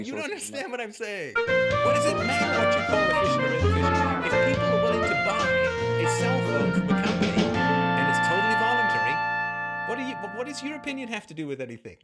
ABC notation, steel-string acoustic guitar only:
X:1
M:4/4
L:1/8
Q:"Swing" 1/4=164
K:Bb
V:1 name="Steel-string acoustic guitar" clef=bass
z8 | [B,,F,A,D] z [B,,F,A,D] z [G,,F,B,D] z [G,,F,B,D] z | [C,E,B,D] z [C,E,B,D] z [F,,E,A,^C] z [F,,E,A,C] z | [B,,F,A,D] z [B,,F,A,D] z [B,,F,A,D] z [B,,F,A,D] z |
[B,,F,A,D] z [B,,F,A,D] z [B,,F,A,D] z [B,,F,A,D] z | [B,,F,A,D]8- | [B,,F,A,D]8 |]